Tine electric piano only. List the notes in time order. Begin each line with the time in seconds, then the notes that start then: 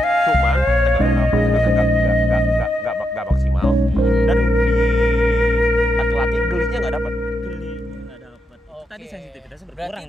0.99 G#3 C#4 D#4 D#5
1.32 G#3 C#4 D#4 G#4
1.66 G#3 C#4 D#4 C5
3.62 G#3 C#4 D#4 C#5
3.93 G#3 C#4 D#4
3.98 C5